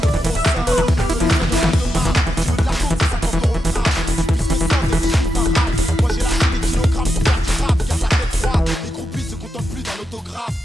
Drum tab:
CC |----------------|x---------------|----------------|----------------|
RD |x-x-x-x-x-x-x-x-|----------------|----------------|----------------|
HH |xxoxxxoxxooxxxox|xxoxxxoxxxoxxxox|xxoxxxoxxxoxxxox|xxoxxxoxxxoxxxox|
CP |----x----x--x---|----x-------x---|----x-------x---|----x-------x---|
SD |----r----r--oo-o|--r-----r----r--|---r----r-----r-|---r-----r----r-|
BD |o---o---o---o---|o---o---o---o---|o---o---o---o---|o---o---o---o---|

CC |----------------|----------------|
RD |----------------|----------------|
HH |xxoxxxoxxooxxxox|----------------|
CP |----x-------x---|----------------|
SD |----r----r-----r|----------------|
BD |o---o---o---o---|o---------------|